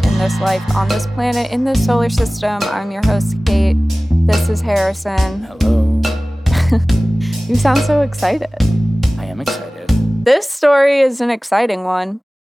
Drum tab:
CC |x---------------|----------------|----------------|
HH |--xxx-x-x-x-x-x-|x-x-x-x-x-x-x-x-|x-xxx-x-x-x-x-x-|
SD |----r-------r---|----r-------r---|----r-------r---|
BD |o-------o-o---o-|o-------o-o---o-|o-------o-o---o-|